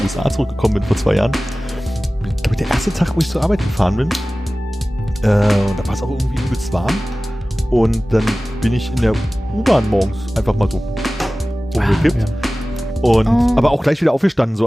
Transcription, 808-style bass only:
Already playing: E1
0.30 B1
1.34 E1
1.86 B1
2.04 E1
3.08 B1
4.12 B1
4.46 B1
4.81 E1
5.85 B1
6.89 E1
7.59 E1
8.63 B1
9.67 B1
10.01 B1
10.36 E1
11.40 B1
12.44 E1
12.96 B1
13.13 E1

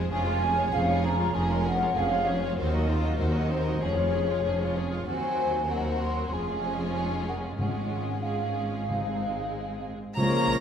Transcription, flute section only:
0.12 G#5
0.73 F5
1.04 A#5
1.34 G#5
1.66 F#5
1.96 F5
2.26 C#5
2.57 A#4
3.50 C5
3.82 C#5
5.07 G#5
5.69 F#5
6.00 C6
6.32 G#5
7.28 F#5
7.60 F#5
8.24 F5
10.17 C#6

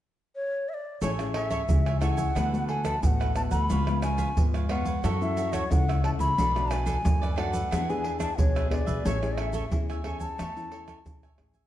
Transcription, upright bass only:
1.02 A1
1.69 C#2
2.35 D2
3.03 A1
3.51 D2
3.70 C#2
4.37 F2
5.04 F#2
5.71 C#2
6.19 C#2
6.38 B1
7.05 F#2
7.72 E2
8.39 B1
8.88 B1
9.05 A1
9.72 E2
10.40 E2
11.06 B1
11.38 A1

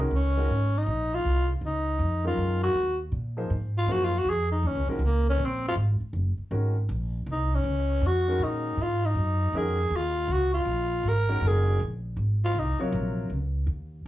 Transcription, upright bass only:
0.11 C#2
0.48 G#1
0.86 A#1
1.25 C2
1.61 C#2
1.99 F2
2.37 F#2
2.74 D#2
3.12 A#2
3.50 G#2
3.87 F#2
4.25 F2
4.63 D#2
4.75 C#2
4.86 A#1
4.99 C#2
5.38 A#1
5.76 G#1
6.00 muted upright bass stroke
6.13 F#1
6.38 muted upright bass stroke
6.51 G#1
6.89 A#1
7.26 C2
7.64 C#2
8.01 F2
8.39 A#2
8.77 G#2
9.15 F#2
9.52 F2
9.90 D#2
10.28 C#2
10.65 A#1
11.03 G#1
11.41 F#1
11.79 A#1
12.17 G#1
12.54 C2
12.92 A#1
13.30 C#2
13.67 D#2

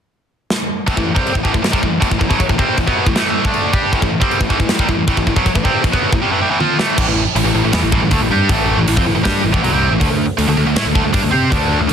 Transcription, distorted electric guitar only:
0.87 A2 E3
0.96 A2 E3
1.15 C3 G3 C4
1.33 A2 E3
1.43 A2 E3
1.53 A2 E3
1.62 A2 E3
1.72 C3 G3
1.82 A2 E3
2.01 A2 E3
2.10 A2 E3
2.20 A2 E3
2.30 B2 F#3
2.39 muted distorted electric guitar stroke
2.49 A2 E3
2.58 C3 G3 C4
2.78 A2 E3
2.87 B2 F#3 B3
3.06 A2 E3
3.16 A2 E3 A3
3.45 D3 A3 D4
3.73 G3 D4 G4
3.92 A2 E3
4.02 A2 E3
4.21 C3 G3 C4
4.40 A2 E3
4.50 A2 E3
4.60 A2 E3
4.70 A2 E3
4.80 C3 G3
4.89 A2 E3
5.07 A2 E3
5.17 A2 E3
5.27 A2 E3
5.36 B2 F#3
5.46 muted distorted electric guitar stroke
5.56 A2 E3
5.64 C3 G3 C4
5.84 A2 E3
5.92 B2 F#3 B3
6.13 A2 E3
6.22 C3 G3
6.31 A2 E3
6.41 C3 G3
6.50 A2 E3
6.60 F3 C4 F4
6.78 A2 E3 A3
6.97 A2 E3
7.07 A2 E3
7.36 A2 E3
7.44 A2 E3
7.54 A2 E3
7.64 A2 E3
7.73 E3 B3
7.82 A2 E3
7.92 A2 E3
8.02 A2 E3
8.11 D3 A3
8.22 A2 E3
8.31 G3 D4 G4
8.50 A2 E3 A3
8.79 A2 E3
8.88 A2 E3
8.97 F3 C4
9.06 A2 E3
9.15 A2 E3
9.23 G3 D4 G4
9.44 A2 E3
9.52 A2 E3
9.63 B2 F#3
9.72 C3 G3 C4
9.91 A2 E3
10.00 D3 A3
10.11 D3 A3
10.38 D3 A3
10.48 D3 A3
10.57 D3 A3
10.66 D3 A3
10.76 A3 E4
10.85 D3 A3
10.95 D3 A3
11.04 D3 A3
11.13 G3 D4
11.22 D3 A3
11.31 C4 G4 C5
11.50 D3 A3 D4
11.79 D3 A3
11.87 D3 A3

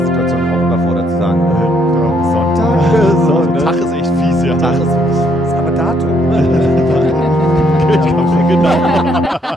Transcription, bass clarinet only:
Already playing: C3
1.12 D#3
2.11 F3
2.61 D#3
4.09 C#3
6.10 C3
7.12 D#3
8.12 F3

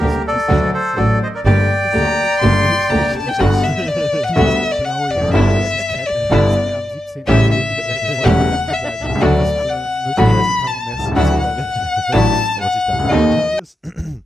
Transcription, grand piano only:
0.01 D2 D3 G3 A#3 G4
0.48 D2 D3 F#3 A3 F#4
0.96 A1 A2 D3 F#3 A3 F#4
1.45 G1 G2 D3 A3 A#3 G4
1.93 D2 D3 A3 A#3 G4
2.43 G1 G2 D3 A3 A#3 G4
2.91 D2 D3 A3 A#3 G4
3.39 G1 G2 D3 G3 B3 F#4
4.36 D2 D3 G3 B3 F#4
5.15 E2
5.21 F2
5.28 F#2
5.33 G1 G2 D3 G3 B3 E4
6.31 G1 G2 D3 G3 B3 E4
7.28 A1 A2 C#3 G3 A3 E4
8.23 E1 E2 C#3 G3 A3 E4
9.03 B1
9.10 C2
9.15 C#2
9.21 D2 D3 F#3 A3 F#4
10.17 A1 A2 D3 F#3 A3 F#4
10.99 B1
11.05 C2
11.11 C#2
11.16 D2 D3 E3 A3 D4 F#4
12.12 A1 A2 E3 A3 D4 F#4
12.93 C2
12.99 C#2
13.04 D2
13.11 D#2 D#3 A3 C4 G4

